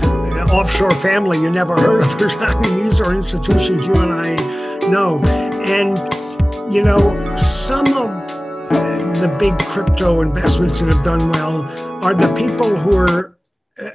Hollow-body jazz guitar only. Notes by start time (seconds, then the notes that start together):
0.04 B4
0.74 G#4
1.34 A4
1.77 B4
2.21 G#4
2.64 A4
3.51 F#4
3.95 E4
4.38 F#4
4.82 G4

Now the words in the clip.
uh, offshore family you never heard of. I mean, these are institutions you and I know. And, you know, some of uh, the big crypto investments that have done well are the people who are